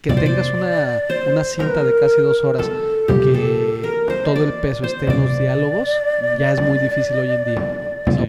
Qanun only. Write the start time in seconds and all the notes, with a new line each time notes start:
0.09 D5
0.17 C5
0.26 D5
1.10 C5
1.60 A#4
2.59 A4
3.08 G4
3.34 A4
3.84 A#4
4.10 C5
4.36 D5
4.84 C5
5.10 D5